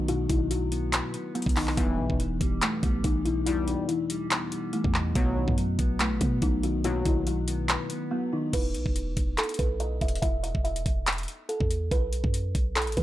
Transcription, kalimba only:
0.09 0.26 F#4 loud
0.29 0.46 E4 medium
0.51 1.31 F#4 medium
1.35 1.52 B3 medium
1.56 1.73 D#4 medium
1.77 2.58 B3 loud
2.62 2.79 A3 medium
2.83 3.00 B3 medium
3.04 3.21 D#4 medium
3.25 3.42 E4 medium
3.46 3.63 E4 loud
3.67 3.84 D#4 medium
3.88 4.69 E4 medium
4.73 5.13 A3 medium
5.15 5.96 B3 medium
6.00 6.17 A3 medium
6.21 6.38 B3 medium
6.42 6.59 D#4 loud
6.63 6.80 F#4 medium
6.85 7.02 F#4 loud
7.06 7.23 E4 medium
7.27 8.07 F#4 medium
8.11 8.28 B3 medium
8.33 8.49 D#4 medium
8.53 9.34 B4 loud
9.38 9.55 A4 medium
9.59 9.76 B4 medium
9.80 9.97 D#5 medium
10.01 10.18 E5 medium
10.22 10.39 E5 loud
10.43 10.60 D#5 medium
10.64 11.45 E5 medium
11.49 11.89 A4 medium
11.91 12.72 B4 medium
12.76 12.93 A4 medium
12.97 13.03 B4 medium

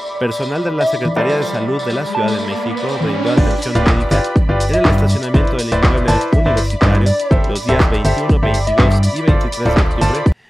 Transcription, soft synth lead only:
0.80 1.21 E5 medium
2.15 2.27 A5 medium
4.74 5.15 E5 loud
6.08 6.20 A5 medium
6.33 6.41 E5 medium
6.46 6.53 E5 medium
7.06 7.36 D5 medium
8.67 9.08 E5 medium
10.01 10.14 A5 medium

